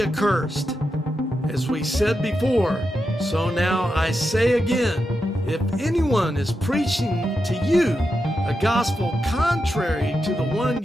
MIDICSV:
0, 0, Header, 1, 3, 480
1, 0, Start_track
1, 0, Key_signature, -3, "major"
1, 0, Tempo, 504202
1, 1848, Time_signature, 4, 2, 24, 8
1, 10279, End_track
2, 0, Start_track
2, 0, Title_t, "Lead electric guitar"
2, 0, Program_c, 0, 29
2, 1849, Note_on_c, 0, 75, 96
2, 2808, Note_off_c, 0, 75, 0
2, 2812, Note_on_c, 0, 74, 89
2, 3285, Note_off_c, 0, 74, 0
2, 3289, Note_on_c, 0, 72, 84
2, 3512, Note_off_c, 0, 72, 0
2, 3529, Note_on_c, 0, 70, 81
2, 4930, Note_off_c, 0, 70, 0
2, 6405, Note_on_c, 0, 77, 94
2, 6884, Note_off_c, 0, 77, 0
2, 6887, Note_on_c, 0, 75, 91
2, 7603, Note_off_c, 0, 75, 0
2, 7606, Note_on_c, 0, 77, 99
2, 7851, Note_on_c, 0, 79, 105
2, 7854, Note_off_c, 0, 77, 0
2, 9283, Note_on_c, 0, 77, 93
2, 9332, Note_off_c, 0, 79, 0
2, 9523, Note_off_c, 0, 77, 0
2, 9527, Note_on_c, 0, 75, 93
2, 10279, Note_off_c, 0, 75, 0
2, 10279, End_track
3, 0, Start_track
3, 0, Title_t, "Analog synth bass"
3, 0, Program_c, 1, 38
3, 46, Note_on_c, 1, 51, 71
3, 149, Note_off_c, 1, 51, 0
3, 167, Note_on_c, 1, 60, 69
3, 270, Note_off_c, 1, 60, 0
3, 288, Note_on_c, 1, 48, 74
3, 390, Note_off_c, 1, 48, 0
3, 407, Note_on_c, 1, 51, 79
3, 448, Note_off_c, 1, 51, 0
3, 528, Note_on_c, 1, 50, 76
3, 596, Note_off_c, 1, 50, 0
3, 649, Note_on_c, 1, 60, 95
3, 689, Note_off_c, 1, 60, 0
3, 769, Note_on_c, 1, 50, 79
3, 837, Note_off_c, 1, 50, 0
3, 890, Note_on_c, 1, 51, 82
3, 957, Note_off_c, 1, 51, 0
3, 1009, Note_on_c, 1, 51, 69
3, 1111, Note_off_c, 1, 51, 0
3, 1129, Note_on_c, 1, 60, 70
3, 1231, Note_off_c, 1, 60, 0
3, 1249, Note_on_c, 1, 48, 71
3, 1351, Note_off_c, 1, 48, 0
3, 1368, Note_on_c, 1, 51, 78
3, 1409, Note_off_c, 1, 51, 0
3, 1490, Note_on_c, 1, 48, 74
3, 1591, Note_off_c, 1, 48, 0
3, 1608, Note_on_c, 1, 60, 100
3, 1649, Note_off_c, 1, 60, 0
3, 1728, Note_on_c, 1, 51, 67
3, 1796, Note_off_c, 1, 51, 0
3, 1848, Note_on_c, 1, 39, 88
3, 1916, Note_off_c, 1, 39, 0
3, 1968, Note_on_c, 1, 46, 70
3, 2070, Note_off_c, 1, 46, 0
3, 2087, Note_on_c, 1, 51, 69
3, 2156, Note_off_c, 1, 51, 0
3, 2208, Note_on_c, 1, 43, 72
3, 2311, Note_off_c, 1, 43, 0
3, 2328, Note_on_c, 1, 46, 82
3, 2369, Note_off_c, 1, 46, 0
3, 2448, Note_on_c, 1, 43, 76
3, 2516, Note_off_c, 1, 43, 0
3, 2567, Note_on_c, 1, 55, 96
3, 2608, Note_off_c, 1, 55, 0
3, 2687, Note_on_c, 1, 43, 74
3, 2756, Note_off_c, 1, 43, 0
3, 2807, Note_on_c, 1, 46, 77
3, 2876, Note_off_c, 1, 46, 0
3, 2928, Note_on_c, 1, 46, 75
3, 3030, Note_off_c, 1, 46, 0
3, 3047, Note_on_c, 1, 55, 72
3, 3150, Note_off_c, 1, 55, 0
3, 3166, Note_on_c, 1, 43, 73
3, 3269, Note_off_c, 1, 43, 0
3, 3286, Note_on_c, 1, 46, 79
3, 3328, Note_off_c, 1, 46, 0
3, 3409, Note_on_c, 1, 43, 73
3, 3511, Note_off_c, 1, 43, 0
3, 3528, Note_on_c, 1, 55, 102
3, 3568, Note_off_c, 1, 55, 0
3, 3650, Note_on_c, 1, 46, 70
3, 3717, Note_off_c, 1, 46, 0
3, 3767, Note_on_c, 1, 39, 95
3, 3836, Note_off_c, 1, 39, 0
3, 3889, Note_on_c, 1, 46, 69
3, 3991, Note_off_c, 1, 46, 0
3, 4008, Note_on_c, 1, 51, 76
3, 4076, Note_off_c, 1, 51, 0
3, 4128, Note_on_c, 1, 43, 72
3, 4230, Note_off_c, 1, 43, 0
3, 4246, Note_on_c, 1, 46, 81
3, 4288, Note_off_c, 1, 46, 0
3, 4369, Note_on_c, 1, 43, 75
3, 4437, Note_off_c, 1, 43, 0
3, 4488, Note_on_c, 1, 55, 101
3, 4529, Note_off_c, 1, 55, 0
3, 4609, Note_on_c, 1, 43, 74
3, 4677, Note_off_c, 1, 43, 0
3, 4731, Note_on_c, 1, 46, 81
3, 4798, Note_off_c, 1, 46, 0
3, 4849, Note_on_c, 1, 46, 74
3, 4951, Note_off_c, 1, 46, 0
3, 4971, Note_on_c, 1, 55, 75
3, 5072, Note_off_c, 1, 55, 0
3, 5091, Note_on_c, 1, 43, 75
3, 5192, Note_off_c, 1, 43, 0
3, 5212, Note_on_c, 1, 46, 77
3, 5250, Note_off_c, 1, 46, 0
3, 5332, Note_on_c, 1, 43, 75
3, 5432, Note_off_c, 1, 43, 0
3, 5451, Note_on_c, 1, 55, 98
3, 5490, Note_off_c, 1, 55, 0
3, 5572, Note_on_c, 1, 46, 72
3, 5638, Note_off_c, 1, 46, 0
3, 5691, Note_on_c, 1, 39, 99
3, 5758, Note_off_c, 1, 39, 0
3, 5811, Note_on_c, 1, 46, 72
3, 5912, Note_off_c, 1, 46, 0
3, 5932, Note_on_c, 1, 51, 76
3, 5998, Note_off_c, 1, 51, 0
3, 6051, Note_on_c, 1, 43, 73
3, 6152, Note_off_c, 1, 43, 0
3, 6171, Note_on_c, 1, 46, 83
3, 6210, Note_off_c, 1, 46, 0
3, 6291, Note_on_c, 1, 43, 79
3, 6358, Note_off_c, 1, 43, 0
3, 6410, Note_on_c, 1, 55, 103
3, 6450, Note_off_c, 1, 55, 0
3, 6529, Note_on_c, 1, 43, 74
3, 6596, Note_off_c, 1, 43, 0
3, 6650, Note_on_c, 1, 46, 79
3, 6717, Note_off_c, 1, 46, 0
3, 6769, Note_on_c, 1, 46, 73
3, 6871, Note_off_c, 1, 46, 0
3, 6890, Note_on_c, 1, 55, 76
3, 6991, Note_off_c, 1, 55, 0
3, 7007, Note_on_c, 1, 43, 75
3, 7110, Note_off_c, 1, 43, 0
3, 7128, Note_on_c, 1, 46, 81
3, 7169, Note_off_c, 1, 46, 0
3, 7247, Note_on_c, 1, 43, 72
3, 7350, Note_off_c, 1, 43, 0
3, 7366, Note_on_c, 1, 55, 103
3, 7408, Note_off_c, 1, 55, 0
3, 7489, Note_on_c, 1, 46, 70
3, 7556, Note_off_c, 1, 46, 0
3, 7607, Note_on_c, 1, 39, 97
3, 7676, Note_off_c, 1, 39, 0
3, 7728, Note_on_c, 1, 46, 72
3, 7830, Note_off_c, 1, 46, 0
3, 7847, Note_on_c, 1, 51, 75
3, 7916, Note_off_c, 1, 51, 0
3, 7968, Note_on_c, 1, 43, 78
3, 8070, Note_off_c, 1, 43, 0
3, 8089, Note_on_c, 1, 46, 78
3, 8129, Note_off_c, 1, 46, 0
3, 8208, Note_on_c, 1, 43, 76
3, 8276, Note_off_c, 1, 43, 0
3, 8328, Note_on_c, 1, 55, 102
3, 8369, Note_off_c, 1, 55, 0
3, 8449, Note_on_c, 1, 43, 73
3, 8516, Note_off_c, 1, 43, 0
3, 8567, Note_on_c, 1, 46, 77
3, 8636, Note_off_c, 1, 46, 0
3, 8690, Note_on_c, 1, 46, 72
3, 8791, Note_off_c, 1, 46, 0
3, 8808, Note_on_c, 1, 39, 72
3, 8876, Note_off_c, 1, 39, 0
3, 8929, Note_on_c, 1, 39, 98
3, 8969, Note_off_c, 1, 39, 0
3, 9048, Note_on_c, 1, 46, 80
3, 9116, Note_off_c, 1, 46, 0
3, 9167, Note_on_c, 1, 39, 77
3, 9236, Note_off_c, 1, 39, 0
3, 9290, Note_on_c, 1, 51, 75
3, 9330, Note_off_c, 1, 51, 0
3, 9410, Note_on_c, 1, 39, 73
3, 9450, Note_off_c, 1, 39, 0
3, 9528, Note_on_c, 1, 44, 97
3, 9596, Note_off_c, 1, 44, 0
3, 9649, Note_on_c, 1, 51, 74
3, 9751, Note_off_c, 1, 51, 0
3, 9770, Note_on_c, 1, 56, 73
3, 9837, Note_off_c, 1, 56, 0
3, 9889, Note_on_c, 1, 48, 75
3, 9991, Note_off_c, 1, 48, 0
3, 10007, Note_on_c, 1, 51, 81
3, 10048, Note_off_c, 1, 51, 0
3, 10127, Note_on_c, 1, 50, 79
3, 10196, Note_off_c, 1, 50, 0
3, 10246, Note_on_c, 1, 60, 99
3, 10279, Note_off_c, 1, 60, 0
3, 10279, End_track
0, 0, End_of_file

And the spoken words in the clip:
accursed. As we said before, so now I say again if anyone is preaching to you a gospel contrary to the one